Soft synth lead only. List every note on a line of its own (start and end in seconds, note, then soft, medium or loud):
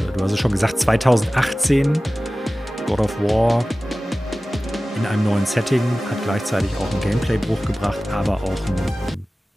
0.00 0.21 C5 loud
0.30 0.44 C5 medium
0.50 0.83 A#4 loud
0.81 1.24 C5 loud
1.22 1.38 C#5 medium
1.43 1.66 C5 medium
1.74 1.97 A#4 medium
2.05 2.28 C5 medium
2.36 2.59 C5 loud
2.67 2.90 A#4 loud
2.98 3.28 C5 loud
3.29 3.52 D#5 medium
3.60 3.75 D#5 medium
3.81 4.10 C#5 medium
4.12 4.35 D#5 loud
4.43 4.58 D#5 medium
4.64 4.93 C#5 medium
6.60 6.83 C5 loud
6.91 7.06 C5 medium
7.12 7.35 A#4 loud
7.43 7.73 C5 loud
7.84 7.99 C#5 medium
8.05 8.28 C5 medium
8.36 8.59 A#4 medium
8.67 8.90 C5 loud
8.98 9.14 C5 loud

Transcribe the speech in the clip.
äh, du hast es schon gesagt, 2018, God of War in einem neuen Setting hat gleichzeitig auch einen Gameplay-Bruch gebracht, aber auch einen, einen